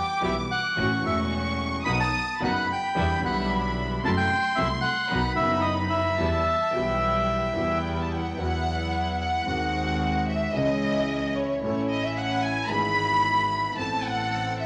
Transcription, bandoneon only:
0.00 0.22 G5 medium
0.25 0.36 E5 medium
0.51 1.01 F#5 medium
1.06 1.18 E5 medium
1.85 1.91 B5 medium
2.00 2.42 A5 medium
2.44 2.68 F#5 medium
2.72 3.21 G5 medium
3.25 3.49 F#5 medium
4.05 4.11 A5 medium
4.17 4.59 G5 medium
4.56 4.68 E5 medium
4.81 5.33 F#5 medium
5.36 5.65 E5 medium
5.61 5.74 D#5 medium
5.90 7.78 E5 medium

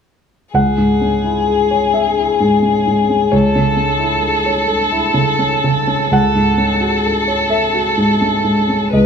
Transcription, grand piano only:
0.54 3.28 C#2 soft
0.54 1.90 F#5 medium
0.78 1.15 G#2 soft
1.01 1.39 C#4 soft
1.24 1.62 E4 soft
1.48 1.85 G#4 soft
1.71 2.08 C#5 soft
1.94 2.31 G#4 soft
1.94 3.28 E5 soft
2.18 2.55 E4 soft
2.40 2.77 G#2 soft
2.62 3.00 C#4 soft
2.87 3.24 G#2 soft
3.09 3.32 C#4 soft
3.32 6.08 C#2 soft
3.32 4.45 C#5 medium
3.55 3.92 C#3 soft
3.77 4.14 C#4 soft
4.00 4.37 E4 soft
4.23 4.59 A4 soft
4.46 4.83 C#5 soft
4.68 5.06 A4 soft
4.92 5.30 E4 soft
5.14 5.54 C#3 soft
5.39 5.78 C#4 soft
5.64 6.03 C#3 soft
5.87 6.12 C#4 soft
6.11 8.88 C#2 soft
6.11 7.47 F#5 medium
6.35 6.72 G#2 soft
6.58 6.95 C#4 soft
6.81 7.18 F#4 soft
7.04 7.41 A4 soft
7.28 7.65 C#5 soft
7.49 7.87 A4 soft
7.49 8.89 E5 medium
7.74 8.12 F#4 soft
7.97 8.35 G#2 soft
8.21 8.60 C#4 soft
8.44 8.83 G#2 soft
8.69 8.93 C#4 soft
8.93 9.05 C#2 soft
8.93 9.05 D#5 soft

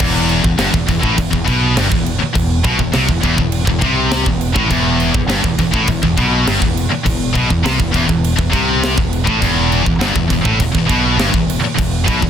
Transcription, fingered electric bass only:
0.01 0.41 E1 medium
0.44 0.57 E1 medium
0.58 0.72 G1 loud
0.74 0.87 E1 medium
0.88 1.02 E1 medium
1.03 1.17 A1 loud
1.18 1.31 E1 medium
1.33 1.46 E1 medium
1.48 1.75 B1 loud
1.76 1.90 G1 medium
1.92 2.19 E1 medium
2.22 muted fingered electric bass stroke soft
2.35 2.62 E1 medium
2.64 2.78 B1 loud
2.79 2.92 E1 medium
2.95 3.08 C2 loud
3.09 3.22 E1 medium
3.24 3.37 E1 medium
3.37 3.65 E1 medium
3.67 3.81 E1 medium
3.82 4.23 C2 medium
4.26 4.53 E1 medium
4.55 4.69 A1 loud
4.71 5.11 E1 medium
5.14 5.25 E1 medium
5.26 5.41 G1 loud
5.44 5.57 E1 medium
5.59 5.72 E1 medium
5.74 5.87 A1 loud
5.88 6.01 E1 medium
6.03 6.16 E1 medium
6.17 6.44 B1 loud
6.46 6.60 G1 medium
6.61 6.89 E1 medium
6.90 muted fingered electric bass stroke soft
7.05 7.33 E1 medium
7.35 7.48 B1 medium
7.51 7.63 E1 medium
7.64 7.78 C2 loud
7.79 7.92 E1 medium
7.94 8.07 E1 medium
8.09 8.36 E1 medium
8.38 8.52 E1 medium
8.53 8.94 C2 loud
8.98 9.25 E1 medium
9.28 9.41 A1 loud
9.42 9.82 E1 medium
9.85 9.98 E1 medium
9.99 10.13 G1 medium
10.16 10.29 E1 medium
10.31 10.44 E1 medium
10.44 10.58 A1 loud
10.60 10.73 E1 medium
10.75 10.88 E1 medium
10.90 11.16 B1 medium
11.17 11.31 G1 medium
11.33 11.60 E1 medium
11.62 muted fingered electric bass stroke soft
11.78 12.05 E1 medium
12.08 12.21 B1 medium
12.22 12.29 E1 medium

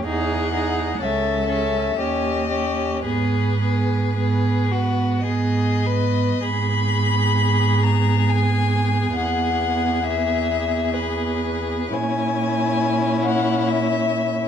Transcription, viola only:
0.06 0.53 D#4 soft
0.54 1.00 D#4 soft
1.01 1.48 C#4 soft
1.49 1.97 C#4 soft
1.98 2.49 C#4 soft
2.50 3.03 C#4 soft
3.05 3.60 B3 soft
3.61 4.15 B3 soft
4.16 4.70 B3 soft
4.71 5.25 B3 soft
5.26 5.84 B3 soft
5.86 6.42 B3 soft
6.43 11.88 B3 soft
11.92 14.47 C#4 soft

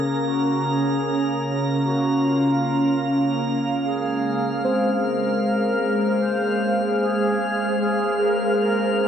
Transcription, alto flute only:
0.00 0.29 G#4 medium
0.28 0.67 F#4 medium
0.66 1.58 G#4 medium
1.84 2.27 F#4 medium
2.25 3.45 F4 medium
3.86 4.61 G#4 medium
4.65 5.05 G#4 medium
5.04 5.43 A#4 medium
5.45 6.23 A#4 medium
6.22 6.81 C5 medium
7.02 7.76 G#4 loud
7.80 8.21 G#4 medium
8.19 8.59 A#4 medium
8.59 9.07 A#4 medium

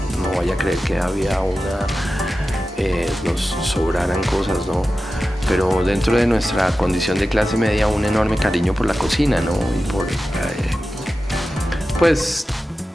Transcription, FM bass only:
0.00 0.30 D2 loud
0.34 0.45 D2 medium
0.59 0.69 D2 loud
1.22 1.29 D1 medium
1.56 1.75 D2 medium
1.81 1.91 G1 loud
1.95 2.25 G1 loud
2.29 2.40 G1 medium
2.54 2.64 G1 medium
2.93 3.00 C2 medium
3.76 3.86 D2 loud
3.90 4.20 D2 loud
4.25 4.35 D2 medium
4.49 4.59 D2 medium
5.12 5.20 D1 medium
5.46 5.66 D2 medium
5.71 5.82 A1 loud
5.85 6.15 A1 loud
6.20 6.30 A1 medium
6.44 6.55 A1 loud
6.83 6.90 C#2 medium
7.17 7.28 A1 medium
7.42 7.52 A1 loud
7.66 7.77 D2 loud
7.80 8.11 D2 loud
8.15 8.25 D2 medium
8.39 8.50 D2 loud
9.02 9.10 D1 medium
9.37 9.56 D2 medium
9.61 9.72 G1 loud
9.76 10.06 G1 loud
10.10 10.21 G1 medium
10.34 10.45 G1 medium
10.73 10.81 C2 medium
11.56 11.67 D2 loud
11.71 12.01 D2 loud
12.05 12.16 D2 medium

